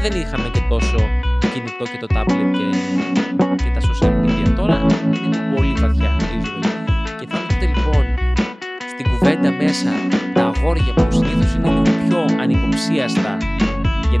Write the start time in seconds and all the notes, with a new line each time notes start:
0.10 E1 A3, closed hi-hat
0.35 F#4, snare
0.54 B1 B3, kick, closed hi-hat
0.79 F#4, snare
0.98 B3, kick, closed hi-hat
1.23 B1 B4
1.42 B3, snare, closed hi-hat
1.67 F#4, closed hi-hat
1.85 B3, closed hi-hat
2.10 F#4, kick
2.27 F#3 B3 C#4, closed hi-hat
2.54 B4
2.73 B3, open hi-hat
2.98 F#4, snare
3.16 B3, snare, closed hi-hat
3.39 F#3 B3 C#4 F#4, closed hi-hat
3.59 B1 B3, closed hi-hat
3.84 B4, kick
4.02 F#1 E3 A3 B3, kick, closed hi-hat
4.28 E4, snare
4.45 A3, kick, closed hi-hat
4.69 F#1 E3 A3 E4
4.73 C#4
4.88 A3, snare, closed hi-hat
5.13 F#4, closed hi-hat
5.32 A3, closed hi-hat
5.57 E4, kick
5.75 C#2 A3, closed hi-hat
6.00 E4
6.19 E1 A3, snare, closed hi-hat
6.44 F#4, closed hi-hat
6.62 A3, snare, closed hi-hat
6.87 E4, kick
7.05 A3, closed hi-hat
7.31 E4, snare
7.49 B1 B3, kick, closed hi-hat
7.74 B4, snare
7.93 B3, kick, closed hi-hat
8.18 B1 F#4
8.36 B3, snare, closed hi-hat
8.61 F#4, closed hi-hat
8.80 B3, closed hi-hat
9.05 B4, kick
9.22 F#3 B3 C#4, closed hi-hat
9.48 F#4
9.67 B3, open hi-hat
9.92 F#4, snare
10.10 B3, snare, closed hi-hat
10.36 F#3 B3 C#4 B4, closed hi-hat
10.54 B1 B3, closed hi-hat
10.79 F#4, kick
10.97 F#1 E3 A3 B3, kick, closed hi-hat
11.22 E4, snare
11.41 A3, kick, closed hi-hat
11.65 F#1 E3 A3 C#4 F#4
11.85 A3, snare, closed hi-hat
12.11 E4, closed hi-hat
12.29 A3, closed hi-hat
12.54 E4, kick
12.72 A3, closed hi-hat
12.98 F#4
13.15 A3, snare, closed hi-hat
13.41 F#1 E4, closed hi-hat
13.60 C#5, snare, closed hi-hat
13.85 E4, kick
14.03 C#2 A3, closed hi-hat